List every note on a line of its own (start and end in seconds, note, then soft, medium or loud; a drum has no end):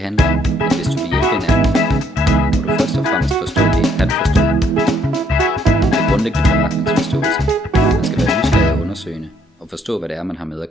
0.18 0.39 C#2 loud
0.18 0.84 E3 medium
0.18 0.84 G#3 medium
0.18 0.85 B3 medium
0.18 0.85 D#4 medium
0.18 0.38 G#4 medium
0.18 0.34 B4 loud
0.18 0.33 E5 medium
0.18 kick loud
0.18 closed hi-hat medium
0.34 muted clean electric guitar stroke soft
0.44 muted clean electric guitar stroke soft
0.44 kick medium
0.44 closed hi-hat medium
0.60 0.67 G#4 medium
0.60 0.69 G#4 soft
0.60 0.70 B4 medium
0.60 0.70 E5 medium
0.60 muted picked electric bass stroke soft
0.70 muted clean electric guitar stroke soft
0.70 muted picked electric bass stroke soft
0.70 snare medium
0.70 closed hi-hat medium
0.86 0.94 C#3 medium
0.86 0.94 E4 medium
0.86 muted clean electric guitar stroke medium
0.96 1.06 E4 medium
0.96 snare soft
0.96 closed hi-hat medium
1.11 1.20 C#2 medium
1.11 1.21 G#4 medium
1.11 1.22 B4 medium
1.11 1.23 E5 medium
1.22 1.32 F#4 loud
1.22 1.42 G#4 medium
1.22 1.37 B4 medium
1.22 1.36 E5 medium
1.22 closed hi-hat medium
1.37 muted clean electric guitar stroke soft
1.37 muted picked electric bass stroke soft
1.37 snare soft
1.48 1.69 G#1 loud
1.48 1.97 E3 medium
1.48 1.97 G#3 medium
1.48 1.98 B3 medium
1.48 1.98 D#4 medium
1.48 1.69 E4 loud
1.48 1.65 G#4 medium
1.48 1.64 B4 medium
1.48 1.63 E5 medium
1.48 kick loud
1.48 closed hi-hat medium
1.64 muted clean electric guitar stroke soft
1.64 kick loud
1.64 snare soft
1.74 1.95 G#4 medium
1.74 1.95 B4 medium
1.74 1.95 E5 loud
1.74 snare medium
1.74 closed hi-hat medium
1.90 1.99 C#3 loud
1.90 kick medium
1.90 snare soft
2.00 muted clean electric guitar stroke soft
2.00 closed hi-hat medium
2.16 2.25 D2 medium
2.16 2.25 G#4 soft
2.16 2.26 B4 medium
2.16 2.27 E5 medium
2.16 closed hi-hat medium
2.26 2.47 C#2 medium
2.26 2.92 E3 medium
2.26 2.93 G#3 medium
2.26 2.93 B3 medium
2.26 2.93 D#4 medium
2.26 2.47 G#4 medium
2.26 2.47 B4 medium
2.26 2.48 E5 medium
2.26 kick loud
2.26 closed hi-hat medium
2.52 muted clean electric guitar stroke soft
2.52 kick medium
2.52 closed hi-hat medium
2.68 2.75 G#4 medium
2.68 2.77 G#4 soft
2.68 2.78 B4 medium
2.68 2.78 E5 medium
2.68 muted picked electric bass stroke soft
2.78 muted clean electric guitar stroke soft
2.78 muted picked electric bass stroke soft
2.78 snare medium
2.78 closed hi-hat medium
2.94 3.03 C#3 loud
2.94 3.03 E4 medium
3.04 3.14 E4 medium
3.04 3.22 G#4 medium
3.04 3.20 B4 medium
3.04 3.20 F#5 medium
3.04 closed hi-hat medium
3.20 3.29 C#2 medium
3.20 muted clean electric guitar stroke soft
3.20 snare soft
3.31 3.40 F#4 loud
3.31 closed hi-hat medium
3.46 muted clean electric guitar stroke soft
3.46 muted picked electric bass stroke soft
3.46 snare soft
3.56 3.78 G#1 loud
3.56 4.05 E3 medium
3.56 4.06 G#3 medium
3.56 4.06 B3 medium
3.56 4.06 D#4 loud
3.56 3.78 E4 loud
3.56 3.77 G#4 medium
3.56 3.73 B4 medium
3.56 3.71 E5 medium
3.56 closed hi-hat medium
3.72 muted clean electric guitar stroke soft
3.72 kick medium
3.72 closed hi-hat soft
3.84 snare loud
3.84 closed hi-hat medium
3.99 4.07 B1 medium
3.99 muted clean electric guitar stroke soft
3.99 kick medium
4.09 4.31 G#4 medium
4.09 4.25 B4 loud
4.09 4.24 E5 medium
4.09 closed hi-hat medium
4.25 4.33 D2 medium
4.25 muted clean electric guitar stroke medium
4.25 kick medium
4.25 closed hi-hat medium
4.35 4.56 C#2 loud
4.35 5.02 E3 medium
4.35 5.02 G#3 medium
4.35 5.02 B3 medium
4.35 4.44 D#4 medium
4.35 4.56 G#4 medium
4.35 4.51 B4 medium
4.35 4.50 E5 loud
4.35 kick loud
4.35 closed hi-hat medium
4.43 5.05 E4 medium
4.51 muted clean electric guitar stroke soft
4.62 muted clean electric guitar stroke soft
4.62 kick medium
4.62 closed hi-hat medium
4.76 4.83 G#4 medium
4.76 4.86 G#4 soft
4.76 4.87 B4 soft
4.76 4.88 E5 medium
4.76 muted picked electric bass stroke soft
4.76 snare soft
4.87 muted clean electric guitar stroke soft
4.87 muted picked electric bass stroke soft
4.87 snare loud
4.87 closed hi-hat medium
5.02 5.12 C#3 medium
5.02 5.11 E4 medium
5.02 muted clean electric guitar stroke soft
5.13 5.23 E4 medium
5.13 snare soft
5.13 closed hi-hat medium
5.30 5.38 C#2 medium
5.30 5.39 G#4 medium
5.30 5.40 B4 medium
5.30 5.41 E5 medium
5.39 5.49 F#4 loud
5.39 5.60 G#4 medium
5.39 5.56 B4 medium
5.39 5.55 E5 medium
5.39 closed hi-hat medium
5.56 muted clean electric guitar stroke soft
5.56 muted picked electric bass stroke soft
5.56 snare soft
5.65 5.87 G#1 medium
5.65 6.15 E3 medium
5.65 6.15 G#3 medium
5.65 6.15 B3 medium
5.65 6.15 D#4 medium
5.65 5.87 E4 loud
5.65 5.83 G#4 medium
5.65 5.82 B4 medium
5.65 5.80 E5 medium
5.65 kick medium
5.65 closed hi-hat medium
5.82 muted clean electric guitar stroke soft
5.82 kick loud
5.82 snare soft
5.92 6.12 G#4 loud
5.92 6.13 B4 loud
5.92 6.13 E5 loud
5.92 snare medium
5.92 closed hi-hat medium
6.08 6.16 C#3 loud
6.08 kick medium
6.08 snare soft
6.18 muted clean electric guitar stroke soft
6.18 closed hi-hat medium
6.34 6.45 D2 medium
6.34 6.43 G#4 soft
6.34 6.44 B4 medium
6.34 6.45 E5 medium
6.34 closed hi-hat medium
6.44 6.65 C#2 loud
6.44 7.10 E3 medium
6.44 7.11 G#3 medium
6.44 7.11 B3 medium
6.44 7.11 D#4 medium
6.44 6.64 G#4 medium
6.44 6.65 B4 medium
6.44 6.65 E5 loud
6.44 kick loud
6.44 closed hi-hat medium
6.71 muted clean electric guitar stroke soft
6.71 closed hi-hat medium
6.86 6.93 G#4 medium
6.86 6.95 G#4 medium
6.86 6.96 B4 medium
6.86 6.97 E5 medium
6.86 muted picked electric bass stroke soft
6.96 muted clean electric guitar stroke soft
6.96 muted picked electric bass stroke soft
6.96 snare loud
6.96 closed hi-hat medium
7.12 7.21 C#3 loud
7.12 7.20 E4 medium
7.22 7.32 E4 medium
7.22 7.39 G#4 medium
7.22 7.38 B4 medium
7.22 7.38 F#5 medium
7.22 closed hi-hat medium
7.38 7.47 C#2 medium
7.38 muted clean electric guitar stroke medium
7.38 snare soft
7.48 7.58 G#4 loud
7.48 closed hi-hat medium
7.64 muted clean electric guitar stroke soft
7.64 muted picked electric bass stroke soft
7.74 7.95 G#1 medium
7.74 8.23 E3 medium
7.74 8.23 G#3 medium
7.74 8.24 B3 medium
7.74 7.83 D4 medium
7.74 7.95 F#4 loud
7.74 7.95 G#4 medium
7.74 7.91 B4 medium
7.74 7.90 E5 medium
7.74 kick medium
7.74 open hi-hat medium
7.82 8.27 D#4 medium
7.91 muted clean electric guitar stroke medium
7.91 kick medium
7.91 closed hi-hat soft
8.02 muted picked electric bass stroke soft
8.02 snare soft
8.16 8.25 B1 medium
8.16 muted clean electric guitar stroke soft
8.16 snare medium
8.26 8.47 G#4 medium
8.26 8.42 B4 loud
8.26 8.41 E5 loud
8.26 snare medium
8.42 8.51 D2 medium
8.42 muted clean electric guitar stroke soft
8.42 snare medium
8.52 8.77 C#2 medium
8.52 8.77 E3 medium
8.52 8.77 G#3 medium
8.52 8.77 B3 medium
8.52 8.77 D#4 medium
8.52 8.71 E4 medium
8.52 8.70 G#4 medium
8.52 8.71 B4 medium
8.52 8.71 E5 medium
8.52 kick medium
8.52 floor tom loud
8.52 crash medium